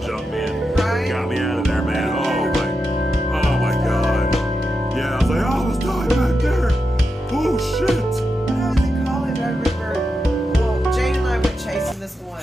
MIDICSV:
0, 0, Header, 1, 5, 480
1, 0, Start_track
1, 0, Tempo, 592300
1, 1345, Time_signature, 12, 3, 24, 8
1, 9659, End_track
2, 0, Start_track
2, 0, Title_t, "Tine electric piano"
2, 0, Program_c, 0, 4
2, 0, Note_on_c, 0, 71, 73
2, 242, Note_off_c, 0, 71, 0
2, 263, Note_on_c, 0, 69, 57
2, 496, Note_off_c, 0, 69, 0
2, 502, Note_on_c, 0, 71, 55
2, 736, Note_off_c, 0, 71, 0
2, 742, Note_on_c, 0, 69, 61
2, 1093, Note_off_c, 0, 69, 0
2, 1098, Note_on_c, 0, 62, 60
2, 1339, Note_on_c, 0, 54, 36
2, 1340, Note_on_c, 0, 52, 40
2, 1352, Note_on_c, 0, 60, 44
2, 1661, Note_off_c, 0, 54, 0
2, 1662, Note_off_c, 0, 52, 0
2, 1668, Note_off_c, 0, 60, 0
2, 2033, Note_off_c, 0, 62, 0
2, 4220, Note_on_c, 0, 53, 46
2, 4228, Note_on_c, 0, 57, 42
2, 4232, Note_on_c, 0, 59, 45
2, 4911, Note_off_c, 0, 53, 0
2, 4915, Note_off_c, 0, 57, 0
2, 4917, Note_off_c, 0, 59, 0
2, 4919, Note_on_c, 0, 70, 59
2, 4938, Note_on_c, 0, 53, 37
2, 4939, Note_on_c, 0, 57, 39
2, 4942, Note_on_c, 0, 59, 45
2, 4947, Note_off_c, 0, 70, 0
2, 4952, Note_on_c, 0, 71, 83
2, 5158, Note_off_c, 0, 53, 0
2, 5159, Note_off_c, 0, 57, 0
2, 5160, Note_off_c, 0, 59, 0
2, 5997, Note_off_c, 0, 71, 0
2, 6038, Note_on_c, 0, 69, 72
2, 6265, Note_off_c, 0, 69, 0
2, 6267, Note_on_c, 0, 71, 73
2, 6499, Note_off_c, 0, 71, 0
2, 6514, Note_on_c, 0, 69, 67
2, 6859, Note_off_c, 0, 69, 0
2, 6867, Note_on_c, 0, 57, 59
2, 6875, Note_on_c, 0, 60, 69
2, 7102, Note_off_c, 0, 60, 0
2, 7103, Note_on_c, 0, 52, 43
2, 7106, Note_on_c, 0, 54, 41
2, 7112, Note_on_c, 0, 60, 49
2, 7792, Note_off_c, 0, 52, 0
2, 7793, Note_off_c, 0, 54, 0
2, 7794, Note_off_c, 0, 57, 0
2, 7796, Note_off_c, 0, 60, 0
2, 8030, Note_on_c, 0, 73, 59
2, 8060, Note_off_c, 0, 73, 0
2, 8066, Note_on_c, 0, 66, 63
2, 8068, Note_on_c, 0, 74, 76
2, 8289, Note_off_c, 0, 66, 0
2, 8299, Note_off_c, 0, 74, 0
2, 8308, Note_on_c, 0, 71, 59
2, 8311, Note_on_c, 0, 62, 62
2, 8531, Note_off_c, 0, 62, 0
2, 8540, Note_off_c, 0, 71, 0
2, 8561, Note_on_c, 0, 66, 52
2, 8566, Note_on_c, 0, 69, 58
2, 8777, Note_off_c, 0, 66, 0
2, 8789, Note_off_c, 0, 69, 0
2, 8796, Note_on_c, 0, 66, 78
2, 9256, Note_off_c, 0, 66, 0
2, 9486, Note_on_c, 0, 73, 55
2, 9513, Note_off_c, 0, 73, 0
2, 9524, Note_on_c, 0, 74, 74
2, 9626, Note_on_c, 0, 77, 48
2, 9627, Note_off_c, 0, 74, 0
2, 9659, Note_off_c, 0, 77, 0
2, 9659, End_track
3, 0, Start_track
3, 0, Title_t, "Tonewheel organ"
3, 0, Program_c, 1, 16
3, 0, Note_on_c, 1, 54, 57
3, 0, Note_on_c, 1, 60, 58
3, 0, Note_on_c, 1, 62, 57
3, 0, Note_on_c, 1, 64, 60
3, 1314, Note_off_c, 1, 64, 0
3, 1317, Note_off_c, 1, 54, 0
3, 1318, Note_off_c, 1, 60, 0
3, 1322, Note_off_c, 1, 62, 0
3, 1365, Note_on_c, 1, 54, 61
3, 1367, Note_on_c, 1, 64, 59
3, 1367, Note_on_c, 1, 72, 68
3, 1368, Note_on_c, 1, 62, 57
3, 4208, Note_off_c, 1, 54, 0
3, 4209, Note_off_c, 1, 62, 0
3, 4209, Note_off_c, 1, 64, 0
3, 4209, Note_off_c, 1, 72, 0
3, 4218, Note_on_c, 1, 65, 60
3, 4219, Note_on_c, 1, 55, 63
3, 4220, Note_on_c, 1, 59, 59
3, 4220, Note_on_c, 1, 69, 63
3, 7073, Note_off_c, 1, 65, 0
3, 7074, Note_off_c, 1, 55, 0
3, 7074, Note_off_c, 1, 59, 0
3, 7074, Note_off_c, 1, 69, 0
3, 7103, Note_on_c, 1, 54, 56
3, 7106, Note_on_c, 1, 64, 66
3, 7107, Note_on_c, 1, 62, 63
3, 7108, Note_on_c, 1, 72, 68
3, 9659, Note_off_c, 1, 54, 0
3, 9659, Note_off_c, 1, 62, 0
3, 9659, Note_off_c, 1, 64, 0
3, 9659, Note_off_c, 1, 72, 0
3, 9659, End_track
4, 0, Start_track
4, 0, Title_t, "Upright bass"
4, 0, Program_c, 2, 32
4, 0, Note_on_c, 2, 38, 72
4, 602, Note_off_c, 2, 38, 0
4, 609, Note_on_c, 2, 42, 87
4, 1316, Note_off_c, 2, 42, 0
4, 1345, Note_on_c, 2, 38, 74
4, 2044, Note_off_c, 2, 38, 0
4, 2051, Note_on_c, 2, 36, 88
4, 2757, Note_off_c, 2, 36, 0
4, 2787, Note_on_c, 2, 35, 74
4, 3485, Note_off_c, 2, 35, 0
4, 3491, Note_on_c, 2, 33, 88
4, 4197, Note_off_c, 2, 33, 0
4, 4229, Note_on_c, 2, 31, 84
4, 4926, Note_off_c, 2, 31, 0
4, 4931, Note_on_c, 2, 35, 80
4, 5637, Note_off_c, 2, 35, 0
4, 5669, Note_on_c, 2, 31, 90
4, 6366, Note_off_c, 2, 31, 0
4, 6396, Note_on_c, 2, 33, 96
4, 7089, Note_off_c, 2, 33, 0
4, 7102, Note_on_c, 2, 38, 82
4, 7802, Note_off_c, 2, 38, 0
4, 7823, Note_on_c, 2, 40, 73
4, 8522, Note_off_c, 2, 40, 0
4, 8547, Note_on_c, 2, 36, 79
4, 9244, Note_off_c, 2, 36, 0
4, 9267, Note_on_c, 2, 38, 94
4, 9659, Note_off_c, 2, 38, 0
4, 9659, End_track
5, 0, Start_track
5, 0, Title_t, "Drums"
5, 146, Note_on_c, 9, 51, 58
5, 227, Note_off_c, 9, 51, 0
5, 380, Note_on_c, 9, 51, 56
5, 461, Note_off_c, 9, 51, 0
5, 626, Note_on_c, 9, 51, 71
5, 634, Note_on_c, 9, 38, 102
5, 707, Note_off_c, 9, 51, 0
5, 716, Note_off_c, 9, 38, 0
5, 861, Note_on_c, 9, 51, 58
5, 942, Note_off_c, 9, 51, 0
5, 1103, Note_on_c, 9, 51, 53
5, 1184, Note_off_c, 9, 51, 0
5, 1336, Note_on_c, 9, 51, 76
5, 1341, Note_on_c, 9, 36, 91
5, 1417, Note_off_c, 9, 51, 0
5, 1422, Note_off_c, 9, 36, 0
5, 1578, Note_on_c, 9, 51, 55
5, 1659, Note_off_c, 9, 51, 0
5, 1817, Note_on_c, 9, 51, 68
5, 1898, Note_off_c, 9, 51, 0
5, 2061, Note_on_c, 9, 51, 82
5, 2069, Note_on_c, 9, 38, 92
5, 2142, Note_off_c, 9, 51, 0
5, 2150, Note_off_c, 9, 38, 0
5, 2303, Note_on_c, 9, 51, 63
5, 2384, Note_off_c, 9, 51, 0
5, 2538, Note_on_c, 9, 51, 54
5, 2542, Note_on_c, 9, 36, 70
5, 2619, Note_off_c, 9, 51, 0
5, 2623, Note_off_c, 9, 36, 0
5, 2780, Note_on_c, 9, 51, 84
5, 2782, Note_on_c, 9, 36, 83
5, 2861, Note_off_c, 9, 51, 0
5, 2863, Note_off_c, 9, 36, 0
5, 3021, Note_on_c, 9, 51, 53
5, 3102, Note_off_c, 9, 51, 0
5, 3268, Note_on_c, 9, 51, 59
5, 3349, Note_off_c, 9, 51, 0
5, 3505, Note_on_c, 9, 51, 77
5, 3513, Note_on_c, 9, 38, 104
5, 3586, Note_off_c, 9, 51, 0
5, 3594, Note_off_c, 9, 38, 0
5, 3746, Note_on_c, 9, 51, 59
5, 3827, Note_off_c, 9, 51, 0
5, 3978, Note_on_c, 9, 51, 47
5, 4059, Note_off_c, 9, 51, 0
5, 4215, Note_on_c, 9, 51, 66
5, 4224, Note_on_c, 9, 36, 101
5, 4296, Note_off_c, 9, 51, 0
5, 4305, Note_off_c, 9, 36, 0
5, 4466, Note_on_c, 9, 51, 54
5, 4547, Note_off_c, 9, 51, 0
5, 4706, Note_on_c, 9, 51, 69
5, 4787, Note_off_c, 9, 51, 0
5, 4942, Note_on_c, 9, 51, 82
5, 4950, Note_on_c, 9, 38, 100
5, 5023, Note_off_c, 9, 51, 0
5, 5032, Note_off_c, 9, 38, 0
5, 5185, Note_on_c, 9, 51, 61
5, 5266, Note_off_c, 9, 51, 0
5, 5424, Note_on_c, 9, 51, 57
5, 5427, Note_on_c, 9, 36, 72
5, 5432, Note_on_c, 9, 38, 32
5, 5505, Note_off_c, 9, 51, 0
5, 5508, Note_off_c, 9, 36, 0
5, 5513, Note_off_c, 9, 38, 0
5, 5665, Note_on_c, 9, 51, 93
5, 5667, Note_on_c, 9, 36, 83
5, 5746, Note_off_c, 9, 51, 0
5, 5748, Note_off_c, 9, 36, 0
5, 5908, Note_on_c, 9, 51, 61
5, 5989, Note_off_c, 9, 51, 0
5, 6146, Note_on_c, 9, 51, 59
5, 6227, Note_off_c, 9, 51, 0
5, 6384, Note_on_c, 9, 51, 83
5, 6392, Note_on_c, 9, 38, 98
5, 6465, Note_off_c, 9, 51, 0
5, 6473, Note_off_c, 9, 38, 0
5, 6628, Note_on_c, 9, 51, 56
5, 6709, Note_off_c, 9, 51, 0
5, 6870, Note_on_c, 9, 51, 56
5, 6951, Note_off_c, 9, 51, 0
5, 7106, Note_on_c, 9, 36, 91
5, 7108, Note_on_c, 9, 51, 72
5, 7187, Note_off_c, 9, 36, 0
5, 7189, Note_off_c, 9, 51, 0
5, 7342, Note_on_c, 9, 51, 56
5, 7423, Note_off_c, 9, 51, 0
5, 7580, Note_on_c, 9, 51, 67
5, 7661, Note_off_c, 9, 51, 0
5, 7819, Note_on_c, 9, 51, 73
5, 7827, Note_on_c, 9, 38, 108
5, 7900, Note_off_c, 9, 51, 0
5, 7908, Note_off_c, 9, 38, 0
5, 8059, Note_on_c, 9, 51, 60
5, 8140, Note_off_c, 9, 51, 0
5, 8304, Note_on_c, 9, 51, 56
5, 8305, Note_on_c, 9, 36, 67
5, 8385, Note_off_c, 9, 51, 0
5, 8386, Note_off_c, 9, 36, 0
5, 8547, Note_on_c, 9, 36, 83
5, 8547, Note_on_c, 9, 51, 82
5, 8628, Note_off_c, 9, 36, 0
5, 8628, Note_off_c, 9, 51, 0
5, 8787, Note_on_c, 9, 51, 53
5, 8868, Note_off_c, 9, 51, 0
5, 9026, Note_on_c, 9, 51, 60
5, 9107, Note_off_c, 9, 51, 0
5, 9267, Note_on_c, 9, 51, 85
5, 9276, Note_on_c, 9, 38, 103
5, 9349, Note_off_c, 9, 51, 0
5, 9357, Note_off_c, 9, 38, 0
5, 9502, Note_on_c, 9, 51, 55
5, 9583, Note_off_c, 9, 51, 0
5, 9659, End_track
0, 0, End_of_file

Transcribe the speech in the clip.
jumped me and Right. got me out of there, man. Oh my, oh my god. Yeah, I was like, I almost died back there. Oh shit. When I was in college, I remember, well, Jane and I went chasing this one.